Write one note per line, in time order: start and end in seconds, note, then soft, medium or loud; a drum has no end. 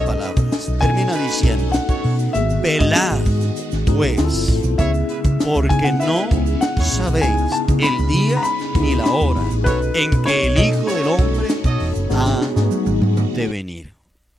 0.00 0.14 B1 loud
0.00 2.33 A3 medium
0.00 4.14 B3 medium
0.00 0.77 C#4 medium
0.00 0.77 D#4 medium
0.00 2.33 D#4 loud
0.00 0.78 F#4 medium
0.00 0.78 A4 loud
0.00 0.78 D#5 loud
0.06 shaker soft
0.21 0.31 D#4 medium
0.21 0.31 F#4 medium
0.21 0.31 B4 medium
0.21 closed hi-hat medium
0.36 0.48 B2 medium
0.36 kick loud
0.36 closed hi-hat medium
0.36 shaker medium
0.52 snare loud
0.52 closed hi-hat loud
0.52 shaker medium
0.67 0.79 B1 loud
0.67 shaker soft
0.81 1.05 B2 loud
0.81 1.40 C#4 medium
0.81 1.40 D#4 medium
0.81 1.40 F#4 medium
0.81 1.40 A4 medium
0.81 1.76 G#5 loud
0.81 kick medium
0.81 closed hi-hat medium
0.97 snare soft
0.97 closed hi-hat medium
0.97 shaker soft
1.12 1.37 D#4 loud
1.12 1.37 F#4 loud
1.12 1.37 B4 loud
1.12 closed hi-hat medium
1.12 shaker medium
1.27 snare soft
1.27 shaker medium
1.43 1.77 B1 medium
1.43 2.29 C#4 medium
1.43 2.30 D#4 medium
1.43 2.30 F#4 medium
1.43 2.30 A4 medium
1.43 kick loud
1.43 closed hi-hat medium
1.58 closed hi-hat soft
1.58 shaker soft
1.72 2.30 F#5 medium
1.72 snare loud
1.72 closed hi-hat medium
1.72 shaker medium
1.89 2.14 F#4 loud
1.89 2.14 A4 loud
1.89 2.14 C#5 loud
1.89 kick loud
1.89 closed hi-hat soft
1.89 shaker soft
2.04 2.27 B2 medium
2.04 open hi-hat medium
2.19 closed hi-hat soft
2.19 shaker medium
2.33 2.58 G#1 loud
2.33 2.78 D#3 medium
2.33 4.16 G#3 medium
2.33 2.41 A#3 medium
2.33 2.78 F#4 medium
2.33 4.16 F#4 loud
2.33 2.78 G#4 medium
2.33 2.81 E5 loud
2.33 closed hi-hat medium
2.33 shaker medium
2.40 2.79 B3 medium
2.50 shaker medium
2.65 closed hi-hat medium
2.65 shaker medium
2.79 2.92 G#2 loud
2.79 3.81 B3 medium
2.79 3.81 D#4 medium
2.79 3.82 F#4 medium
2.79 3.82 G#4 medium
2.79 3.67 D#5 medium
2.79 kick loud
2.79 closed hi-hat medium
2.79 shaker medium
2.95 snare loud
2.95 closed hi-hat medium
2.95 shaker medium
3.11 3.22 G#1 loud
3.11 closed hi-hat soft
3.11 shaker soft
3.26 3.49 G#2 loud
3.26 kick medium
3.26 open hi-hat medium
3.26 shaker medium
3.41 snare soft
3.41 closed hi-hat medium
3.41 shaker medium
3.56 closed hi-hat medium
3.56 shaker medium
3.71 3.84 G#1 medium
3.71 snare soft
3.71 shaker medium
3.87 3.99 G#2 medium
3.87 4.17 B3 medium
3.87 4.18 D#4 medium
3.87 4.18 F#4 medium
3.87 4.17 G#4 loud
3.87 kick loud
3.87 closed hi-hat medium
3.87 shaker medium
4.02 4.14 B1 medium
4.02 closed hi-hat soft
4.02 shaker soft
4.17 4.29 D2 loud
4.17 4.78 D3 medium
4.17 4.78 F3 medium
4.17 4.78 A3 medium
4.17 4.75 C4 loud
4.17 4.78 C4 medium
4.17 4.75 E4 medium
4.17 4.75 F4 medium
4.17 4.24 G#4 medium
4.17 snare loud
4.17 closed hi-hat medium
4.17 shaker medium
4.25 4.79 A4 loud
4.33 4.44 G1 medium
4.33 shaker soft
4.48 4.60 A1 medium
4.48 kick medium
4.48 open hi-hat medium
4.48 shaker medium
4.63 4.75 B1 loud
4.63 closed hi-hat medium
4.63 shaker medium
4.78 5.01 C#2 loud
4.78 9.63 C#3 medium
4.78 9.63 G#3 medium
4.78 5.65 B3 medium
4.78 13.52 B3 medium
4.78 5.65 C#4 medium
4.78 9.63 C#4 medium
4.78 4.91 E4 loud
4.78 5.65 E4 medium
4.78 4.91 G#4 loud
4.78 5.66 G#4 medium
4.78 4.91 C#5 loud
4.78 5.66 E5 medium
4.78 kick loud
4.78 closed hi-hat medium
4.78 shaker medium
4.94 closed hi-hat soft
4.94 shaker medium
5.09 5.18 E4 medium
5.09 5.18 G#4 medium
5.09 5.18 B4 medium
5.09 closed hi-hat medium
5.24 5.36 C#3 loud
5.24 kick loud
5.24 closed hi-hat medium
5.24 shaker medium
5.40 snare loud
5.40 closed hi-hat loud
5.40 shaker medium
5.55 5.67 C#2 loud
5.55 shaker medium
5.69 5.93 C#3 loud
5.69 6.27 B3 medium
5.69 6.28 D#4 medium
5.69 6.28 E4 medium
5.69 6.28 G#4 medium
5.69 5.84 G#5 loud
5.69 kick medium
5.69 closed hi-hat medium
5.84 6.01 F#5 loud
5.84 closed hi-hat medium
5.84 shaker soft
6.00 6.25 E4 loud
6.00 6.25 G#4 loud
6.00 6.25 B4 loud
6.00 6.57 E5 medium
6.00 closed hi-hat medium
6.00 shaker medium
6.15 closed hi-hat soft
6.15 shaker soft
6.30 6.54 C#2 loud
6.30 7.17 B3 medium
6.30 7.17 C#4 medium
6.30 7.18 E4 medium
6.30 7.18 G#4 medium
6.30 kick loud
6.30 closed hi-hat medium
6.46 closed hi-hat soft
6.46 shaker soft
6.61 7.18 F#5 medium
6.61 snare loud
6.61 closed hi-hat loud
6.61 shaker medium
6.77 6.88 D#2 medium
6.77 7.02 E4 loud
6.77 7.01 G#4 loud
6.77 7.01 C#5 loud
6.77 kick loud
6.77 shaker medium
6.92 7.03 A1 medium
6.92 open hi-hat medium
7.07 7.19 B1 medium
7.07 closed hi-hat medium
7.07 shaker medium
7.21 7.45 C#2 loud
7.21 7.66 B3 medium
7.21 7.66 D#4 medium
7.21 7.66 E4 medium
7.21 7.66 G#4 medium
7.21 7.53 G#5 medium
7.21 closed hi-hat medium
7.21 shaker medium
7.37 closed hi-hat soft
7.37 shaker medium
7.52 7.59 A5 loud
7.52 closed hi-hat medium
7.68 7.80 C#3 loud
7.68 8.69 B3 medium
7.68 8.69 D#4 medium
7.68 8.69 E4 medium
7.68 8.69 G#4 medium
7.68 kick loud
7.68 closed hi-hat medium
7.68 shaker medium
7.82 8.39 B5 loud
7.82 snare loud
7.82 closed hi-hat loud
7.82 shaker medium
7.98 8.10 C#2 loud
7.98 shaker soft
8.14 8.37 C#3 medium
8.14 closed hi-hat medium
8.29 closed hi-hat medium
8.29 shaker soft
8.37 8.44 A#5 medium
8.43 9.02 B5 loud
8.43 closed hi-hat medium
8.43 shaker medium
8.59 snare soft
8.59 shaker soft
8.75 8.98 C#2 medium
8.75 9.61 B3 medium
8.75 9.61 D#4 medium
8.75 9.62 E4 medium
8.75 8.82 G4 medium
8.75 kick loud
8.75 closed hi-hat medium
8.82 9.65 G#4 loud
8.90 closed hi-hat medium
8.90 shaker soft
9.04 9.47 B5 medium
9.04 snare loud
9.04 closed hi-hat medium
9.04 shaker medium
9.21 9.32 D#2 medium
9.21 shaker soft
9.36 9.47 G#1 medium
9.36 open hi-hat medium
9.51 9.66 A1 medium
9.51 closed hi-hat medium
9.51 shaker medium
9.64 9.89 B1 medium
9.64 12.08 A3 medium
9.64 10.53 C#4 medium
9.64 12.08 D#4 loud
9.64 10.53 D#4 medium
9.64 9.79 F#4 loud
9.64 10.53 F#4 medium
9.64 9.79 A4 loud
9.64 10.53 A4 medium
9.64 10.22 B4 medium
9.64 9.79 C#5 loud
9.64 kick loud
9.64 closed hi-hat medium
9.64 shaker medium
9.82 closed hi-hat soft
9.82 shaker soft
9.97 10.06 D#4 medium
9.97 10.06 F#4 medium
9.97 10.06 B4 medium
9.97 closed hi-hat medium
10.12 10.24 B2 loud
10.12 kick loud
10.12 closed hi-hat medium
10.12 shaker medium
10.26 10.58 C#5 loud
10.26 snare medium
10.26 closed hi-hat loud
10.26 shaker medium
10.43 10.54 B1 loud
10.43 closed hi-hat soft
10.43 shaker medium
10.56 10.81 B2 loud
10.56 11.15 C#4 medium
10.56 11.15 D#4 medium
10.56 11.16 F#4 medium
10.56 11.16 A4 medium
10.56 10.88 D#5 medium
10.56 kick medium
10.56 closed hi-hat medium
10.73 snare soft
10.73 closed hi-hat medium
10.73 shaker soft
10.87 11.12 F#4 loud
10.87 11.13 A4 loud
10.87 13.52 C#5 medium
10.87 11.13 C#5 loud
10.87 closed hi-hat loud
10.87 shaker medium
11.03 snare soft
11.03 shaker medium
11.18 11.41 B1 medium
11.18 12.05 C#4 medium
11.18 12.05 D#4 medium
11.18 12.05 F#4 medium
11.18 12.06 A4 loud
11.18 kick loud
11.18 closed hi-hat medium
11.34 closed hi-hat medium
11.34 shaker soft
11.49 snare loud
11.49 closed hi-hat loud
11.49 shaker medium
11.64 11.76 B2 medium
11.64 11.89 F#4 loud
11.64 11.89 A4 loud
11.64 11.89 D#5 loud
11.64 kick loud
11.64 closed hi-hat soft
11.64 shaker medium
11.80 11.91 E1 loud
11.80 open hi-hat medium
11.95 12.07 F#1 medium
11.95 closed hi-hat soft
11.95 shaker medium
12.09 12.33 G#1 loud
12.09 13.52 G#3 medium
12.09 12.53 B3 loud
12.09 12.53 D#4 medium
12.09 12.54 F#4 medium
12.09 13.52 F#4 loud
12.09 12.54 G#4 loud
12.09 snare medium
12.09 shaker medium
12.26 snare medium
12.26 shaker medium
12.41 snare medium
12.55 12.67 G#2 medium
12.55 12.62 A3 medium
12.55 13.32 D#4 medium
12.55 13.32 F#4 medium
12.55 13.32 G#4 medium
12.55 snare medium
12.55 shaker medium
12.62 13.35 B3 loud
12.71 high tom medium
12.71 shaker medium
12.86 12.98 G#1 loud
12.86 high tom medium
12.86 shaker soft
13.01 13.24 G#2 loud
13.01 high tom medium
13.17 mid tom medium
13.17 shaker soft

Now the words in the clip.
palabras. Termina diciendo, velad pues, porque no sabéis el día ni la hora en que el Hijo del Hombre ha de venir.